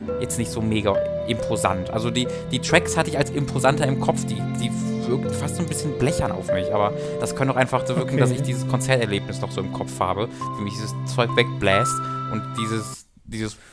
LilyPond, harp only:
<<
  \new Staff \with { instrumentName = "Harp" } { \time 6/8 \key c \major \tempo 4. = 46 r2. | r2 f''8 d''8 | r2. | r2. |
r2. | }
  \new Staff \with { instrumentName = "Harp" } { \clef bass \time 6/8 \key c \major e,16 e16 b,16 e16 g16 e16 b,16 e16 b,16 e16 g16 e16 | f,16 f16 c16 f16 a16 f16 c16 f16 c16 f16 a16 f16 | g,16 f16 d16 f16 b,16 f16 d16 f16 d16 f16 b16 f16 | c16 e'16 g16 e'16 g'16 e'16 g16 e'16 g16 e'16 g'16 e'16 |
c8 g8 e'8 g'4. | }
>>